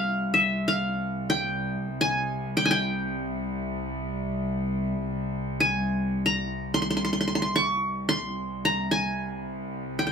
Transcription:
0.00 8.21 C2 medium
0.00 0.40 F5 medium
0.34 0.74 E5 medium
0.68 1.57 F5 medium
1.30 2.07 G5 medium
2.01 2.63 G#5 medium
2.57 2.70 G5 medium
2.65 2.77 G#5 medium
2.71 4.50 G5 medium
5.60 6.40 G#5 medium
6.26 7.00 A#5 medium
6.74 6.82 C6 medium
6.82 6.90 C6 medium
6.90 6.96 C6 medium
6.97 7.04 C6 soft
7.05 7.12 C6 medium
7.13 7.20 C6 medium
7.21 7.27 C6 medium
7.28 7.35 C6 soft
7.35 7.42 C6 medium
7.42 7.62 C6 medium
7.56 8.15 C#6 medium
8.09 8.78 C6 medium
8.23 10.11 C2 medium
8.65 9.40 A#5 medium
8.91 10.05 G#5 medium
9.99 10.06 G5 medium
10.07 10.11 G5 soft

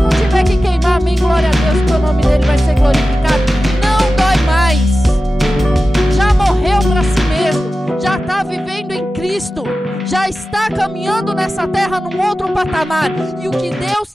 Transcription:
0.00 0.97 B1 medium
0.00 1.87 E3 loud
0.00 1.85 G3 medium
0.00 7.87 G3 medium
0.00 1.88 B3 medium
0.00 0.25 G4 medium
0.00 1.89 G4 medium
0.00 1.91 E5 loud
0.00 7.87 F#5 medium
0.10 snare loud
0.10 closed hi-hat medium
0.10 maracas soft
0.30 0.78 F#4 medium
0.30 closed hi-hat soft
0.30 maracas soft
0.46 kick loud
0.46 closed hi-hat medium
0.46 maracas medium
0.65 maracas soft
0.82 1.15 F#4 medium
0.82 closed hi-hat medium
0.82 maracas soft
1.00 2.20 B1 medium
1.00 maracas soft
1.16 closed hi-hat medium
1.16 triangle medium
1.16 maracas medium
1.21 1.67 F#4 loud
1.35 snare soft
1.35 maracas soft
1.52 snare loud
1.52 closed hi-hat medium
1.52 maracas medium
1.70 2.19 F#4 medium
1.70 snare soft
1.70 maracas soft
1.87 2.19 E3 medium
1.87 2.19 B3 medium
1.87 2.20 G4 medium
1.87 2.21 E5 loud
1.87 closed hi-hat medium
1.87 maracas medium
2.06 maracas soft
2.22 2.74 C2 loud
2.22 2.72 C3 medium
2.22 2.73 C4 medium
2.22 2.73 G4 medium
2.22 2.73 C5 medium
2.22 kick loud
2.22 closed hi-hat medium
2.22 maracas soft
2.26 2.74 D5 loud
2.41 snare medium
2.41 maracas soft
2.58 closed hi-hat medium
2.58 maracas medium
2.74 4.36 G1 loud
2.74 5.00 C3 medium
2.74 5.01 C4 medium
2.74 kick medium
2.74 triangle medium
2.74 maracas soft
2.80 5.03 G4 medium
2.80 5.04 E5 medium
2.93 snare loud
2.93 closed hi-hat medium
2.93 maracas medium
3.12 maracas soft
3.28 3.94 C5 medium
3.28 snare loud
3.28 closed hi-hat medium
3.28 maracas medium
3.47 snare loud
3.47 closed hi-hat medium
3.47 maracas soft
3.63 snare loud
3.63 closed hi-hat medium
3.63 maracas soft
3.83 snare loud
3.83 closed hi-hat medium
3.83 maracas soft
3.99 4.49 C5 medium
3.99 snare loud
3.99 closed hi-hat medium
3.99 maracas medium
4.18 snare loud
4.18 closed hi-hat medium
4.18 maracas soft
4.34 5.07 C2 medium
4.34 snare loud
4.34 closed hi-hat medium
4.34 maracas soft
4.53 maracas soft
4.69 open hi-hat medium
4.69 triangle medium
4.69 maracas medium
4.89 maracas soft
5.05 5.56 D1 medium
5.05 5.55 D3 medium
5.05 5.55 B3 medium
5.05 5.56 F#4 medium
5.05 kick loud
5.05 closed hi-hat medium
5.05 maracas soft
5.09 5.57 D5 medium
5.25 maracas soft
5.40 5.90 A4 medium
5.40 snare loud
5.40 closed hi-hat medium
5.40 maracas medium
5.56 6.62 A1 loud
5.56 7.47 D3 loud
5.56 7.48 B3 medium
5.56 closed hi-hat soft
5.56 triangle medium
5.56 maracas soft
5.62 7.50 F#4 medium
5.62 7.51 D5 loud
5.76 kick medium
5.76 closed hi-hat medium
5.76 maracas medium
5.94 6.43 F#4 medium
5.94 snare loud
5.94 closed hi-hat medium
5.94 maracas soft
6.11 closed hi-hat soft
6.11 maracas medium
6.30 kick medium
6.30 closed hi-hat medium
6.30 maracas soft
6.46 6.80 F#4 medium
6.46 closed hi-hat medium
6.46 maracas soft
6.65 7.17 A1 medium
6.65 maracas soft
6.81 7.32 F#4 medium
6.81 closed hi-hat medium
6.81 triangle medium
6.81 maracas medium
7.01 snare medium
7.01 maracas soft
7.17 7.34 A1 medium
7.17 snare loud
7.17 closed hi-hat medium
7.17 maracas soft
7.36 7.84 F#4 medium
7.36 snare soft
7.36 maracas soft
7.52 7.84 D3 medium
7.52 7.84 B3 medium
7.52 7.85 F#4 medium
7.52 closed hi-hat medium
7.52 maracas medium
7.56 7.85 D5 loud
7.72 maracas soft
7.87 8.37 E3 medium
7.87 13.94 G3 medium
7.87 8.37 B3 medium
7.87 8.38 G4 medium
7.87 8.37 B4 medium
7.87 13.94 F#5 medium
7.87 closed hi-hat medium
7.91 8.39 E5 medium
8.07 snare soft
8.23 closed hi-hat medium
8.39 10.65 E3 medium
8.39 10.66 B3 medium
8.45 10.68 G4 medium
8.45 10.69 F#5 medium
8.58 closed hi-hat medium
8.94 9.58 B4 medium
8.94 closed hi-hat medium
9.29 closed hi-hat medium
9.65 10.13 B4 medium
9.65 snare soft
9.65 closed hi-hat medium
9.85 snare soft
10.00 closed hi-hat medium
10.35 open hi-hat medium
10.68 11.19 E3 medium
10.68 11.20 B3 medium
10.68 11.20 G4 medium
10.68 closed hi-hat medium
10.73 11.21 E5 medium
11.06 11.55 G4 medium
11.06 closed hi-hat medium
11.21 13.11 E3 medium
11.21 13.13 B3 medium
11.26 13.14 G3 medium
11.26 13.16 E5 medium
11.41 closed hi-hat medium
11.60 12.07 F#4 medium
11.60 closed hi-hat soft
11.76 closed hi-hat medium
12.11 12.44 F#4 medium
12.11 closed hi-hat medium
12.47 12.96 F#4 medium
12.47 closed hi-hat medium
12.66 snare soft
12.82 closed hi-hat medium
13.01 13.48 F#4 medium
13.01 snare soft
13.16 13.48 E3 medium
13.16 13.49 B3 medium
13.16 13.50 G4 medium
13.16 closed hi-hat medium
13.20 13.50 E5 medium
13.51 13.94 C3 medium
13.51 13.94 C4 medium
13.51 13.94 G4 medium
13.51 13.94 C5 medium
13.51 closed hi-hat medium
13.51 maracas soft
13.55 13.94 D5 loud
13.71 snare soft
13.71 maracas soft
13.87 closed hi-hat medium
13.87 maracas medium

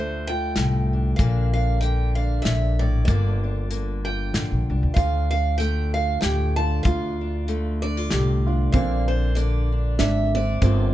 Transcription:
0.00 0.53 D2 medium
0.00 1.19 D2 medium
0.00 1.18 D3 medium
0.00 1.17 A3 soft
0.00 0.93 D4 medium
0.00 0.29 F4 medium
0.00 0.26 C5 medium
0.27 1.20 F4 medium
0.27 1.14 G5 medium
0.56 1.16 C2 medium
0.56 1.18 A2 medium
0.56 snare medium
0.56 closed hi-hat medium
0.93 1.21 D4 medium
1.16 2.41 A#1 medium
1.16 1.82 A#2 medium
1.16 1.81 D3 medium
1.16 1.82 A#3 medium
1.16 1.51 F5 medium
1.16 kick medium
1.16 closed hi-hat medium
1.21 1.54 D4 medium
1.54 2.18 D4 medium
1.54 1.80 F5 medium
1.81 3.07 D3 medium
1.81 3.05 A#3 medium
1.81 2.15 G5 medium
1.81 closed hi-hat soft
2.15 3.10 D4 medium
2.15 2.42 F5 medium
2.42 3.05 A#1 medium
2.42 2.79 A#2 medium
2.42 2.81 E5 medium
2.42 snare medium
2.42 closed hi-hat medium
2.79 3.08 A2 medium
2.79 3.04 D5 medium
3.05 4.30 G1 medium
3.05 4.93 G2 medium
3.05 3.69 D3 medium
3.05 3.70 A#3 medium
3.05 4.08 D5 medium
3.05 kick medium
3.05 closed hi-hat soft
3.10 3.43 D4 medium
3.10 4.07 F4 medium
3.44 4.70 D4 medium
3.70 4.34 D3 medium
3.70 4.93 A#3 medium
3.70 closed hi-hat soft
4.05 4.97 F4 medium
4.05 4.94 G5 medium
4.34 4.50 A1 medium
4.34 4.94 D3 medium
4.34 snare medium
4.34 closed hi-hat soft
4.51 4.68 A#1 medium
4.70 4.82 C2 medium
4.70 5.32 D4 medium
4.83 4.95 D2 medium
4.94 6.83 D2 medium
4.94 6.18 D2 medium
4.94 5.58 F4 medium
4.94 5.95 F4 medium
4.94 5.28 F5 medium
4.94 kick medium
4.94 closed hi-hat soft
5.31 6.58 D4 soft
5.31 5.57 F5 medium
5.58 7.47 D3 medium
5.58 6.82 A3 medium
5.58 5.92 G5 medium
5.58 closed hi-hat soft
5.94 6.84 F4 medium
5.94 6.20 F5 medium
6.21 6.82 D2 medium
6.21 6.85 A2 medium
6.21 6.57 G4 medium
6.21 6.56 G5 medium
6.21 snare medium
6.21 closed hi-hat medium
6.56 7.21 D4 medium
6.56 6.84 F4 medium
6.56 6.83 A5 medium
6.83 8.73 D2 medium
6.83 8.07 D2 medium
6.83 7.83 F4 medium
6.83 7.47 F4 medium
6.83 7.82 F5 medium
6.83 kick medium
6.83 closed hi-hat soft
7.21 7.84 D4 medium
7.48 8.74 D3 medium
7.48 8.71 A3 medium
7.48 closed hi-hat soft
7.82 7.97 D4 medium
7.82 8.72 D5 medium
7.97 8.74 F4 medium
8.10 8.71 C2 medium
8.10 8.73 A2 medium
8.10 8.46 G4 medium
8.10 snare medium
8.10 closed hi-hat medium
8.47 8.76 D4 medium
8.47 8.73 F4 medium
8.72 9.95 A#1 medium
8.72 9.37 A#2 medium
8.72 9.34 D3 medium
8.72 9.36 A#3 medium
8.72 9.36 C4 medium
8.72 9.09 D4 medium
8.72 9.06 F5 medium
8.72 kick medium
8.72 closed hi-hat soft
9.08 9.72 D4 medium
9.08 9.37 C5 medium
9.35 10.61 D3 medium
9.35 10.59 A#3 medium
9.35 9.95 D5 medium
9.35 closed hi-hat soft
9.72 10.34 D4 medium
9.99 10.59 G#1 medium
9.99 10.59 F2 medium
9.99 10.34 D4 medium
9.99 10.32 E5 medium
9.99 snare medium
9.99 closed hi-hat soft
10.35 10.61 C4 medium
10.35 10.63 D4 medium
10.35 10.93 D5 medium
10.61 10.93 G1 medium
10.61 10.93 G2 medium
10.61 10.93 D3 medium
10.61 10.93 A#3 medium
10.61 10.93 C4 medium
10.61 10.93 D4 medium
10.61 10.93 F4 medium
10.61 kick medium
10.61 closed hi-hat soft

